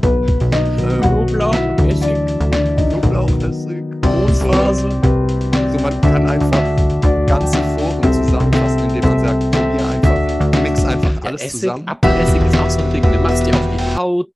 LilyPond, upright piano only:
<<
  \new Staff \with { instrumentName = "Upright piano" } { \time 4/4 \key e \minor \tempo 4 = 120 << { <b b'>4 <dis' dis''>4 <fis' fis''>4 <e' e''>4 | <d' d''>4 <d' d''>8 <dis' dis''>4. r4 | r1 | r2 r8 a''16 g''16 fis''8 d''8 |
r1 | r1 | r2. <g'' b''>8 <e'' g''>8 | } \\ { r1 | r1 | <c' g' d''>4 <c' g' d''>4 <c' g' b'>4 <c' g' d''>4 | <d' fis' e''>4 <d' fis' e''>4 <d' fis' d''>4 <d' fis' e''>4 |
<c' a' e''>4 <c' a' e''>4 <c' a' e''>4 <c' a' e''>4 | <d' fis' e''>4 <d' fis' e''>4 r2 | <b fis' g' e''>4 <b fis' g' e''>4 <b fis' g' e''>8 <b fis' g' e''>8 r4 | } >> }
  \new Staff \with { instrumentName = "Upright piano" } { \clef bass \time 4/4 \key e \minor r4. <dis fis b>8 r4. <e fis d'>8 | r2 <dis fis b>8 r4. | c4. r2 r8 | d4. r2 r8 |
c4. r2 r8 | d4. r2 r8 | e4. r2 r8 | }
>>